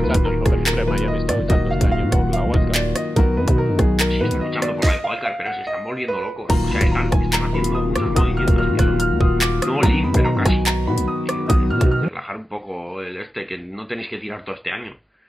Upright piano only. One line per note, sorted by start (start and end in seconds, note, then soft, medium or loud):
0.04 0.23 B4 medium
0.25 0.44 A#4 medium
0.45 0.65 G#4 medium
0.66 0.86 A#4 medium
0.88 1.07 B4 medium
1.08 1.27 D#5 medium
1.29 1.48 D5 medium
1.50 1.69 D#5 loud
1.71 1.90 F5 medium
1.92 2.11 F5 medium
2.13 2.32 F#5 medium
2.33 2.52 F5 medium
2.54 2.73 D#5 medium
2.75 2.94 D5 medium
2.95 3.15 D#5 medium
3.16 3.36 A#4 loud
3.37 3.56 B4 medium
3.58 3.77 A#4 medium
3.79 3.98 G#4 medium
4.00 4.19 A#4 medium
4.21 4.40 B4 medium
4.41 4.60 D#5 medium
4.62 4.81 D5 medium
4.83 5.02 D#5 loud
5.04 5.23 F5 medium
5.25 5.44 F5 medium
5.46 5.65 F#5 medium
5.67 6.06 D#5 medium
6.08 6.27 B4 medium
6.50 6.69 A#5 loud
6.70 6.90 B5 medium
6.91 7.11 A#5 medium
7.12 7.31 G#5 medium
7.33 7.52 A#5 medium
7.54 7.73 B5 medium
7.75 7.94 D#6 medium
7.96 8.15 D6 medium
8.16 8.35 D#6 loud
8.37 8.56 F6 medium
8.58 8.77 F6 medium
8.79 8.98 F#6 medium
9.00 9.19 F6 medium
9.21 9.40 D#6 medium
9.42 9.61 D6 medium
9.62 9.81 D#6 medium
9.83 10.02 A#5 loud
10.04 10.23 B5 medium
10.25 10.44 A#5 medium
10.45 10.65 G#5 medium
10.66 10.86 A#5 medium
10.87 11.06 B5 medium
11.08 11.27 D#6 medium
11.29 11.48 D6 medium
11.49 11.69 D#6 loud
11.70 11.90 F6 medium
11.91 12.08 F6 medium